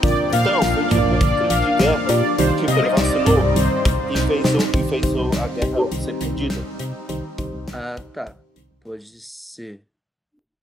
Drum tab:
HH |x-x-x-x-x-x-x-x-|x-x-x-x-x-x-----|x-x-x-x-x-x-x-x-|x-x-x-x-x-x-x-x-|
CB |--------------x-|----------x-----|----------------|----------------|
SD |----o-------o---|----o-------o-oo|----o-------o---|----o-------o---|
T2 |------o---------|------o---------|----------------|----------------|
BD |o-------o-------|----------o-----|o-o---o---------|--o---o-o-------|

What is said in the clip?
Então, foi tipo um crime de guerra. Tipo, ele é que- vacilou e fez, o, e fez o, a guerra ser perdida. Ah, tá. Pode ser.